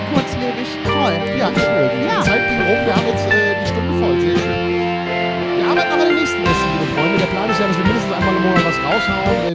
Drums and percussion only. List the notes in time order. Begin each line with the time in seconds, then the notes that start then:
0.15 snare, closed hi-hat
0.32 kick
0.85 kick, closed hi-hat
1.39 snare
1.55 snare, closed hi-hat
2.25 kick, closed hi-hat
2.95 snare, closed hi-hat
3.13 kick
3.65 kick, closed hi-hat
4.19 snare
4.35 snare, closed hi-hat
4.53 kick
6.46 kick, crash
6.81 open hi-hat
7.16 snare, open hi-hat
7.51 open hi-hat
7.70 snare
7.85 kick, open hi-hat
8.21 kick, open hi-hat
8.56 snare, open hi-hat
8.91 open hi-hat
9.08 kick
9.26 kick, open hi-hat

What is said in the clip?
kurzlebig, toll. Ging Ja, eben. schnell, ging Ja. Die Zeit schnell. ging rum. Wir haben jetzt äh, die Stunde voll. Sehr schön. Wir arbeiten auch an den nächsten Gästen, liebe Freunde. Der Plan ist ja, dass wir mindestens einmal im Monat was raushauen. Äh,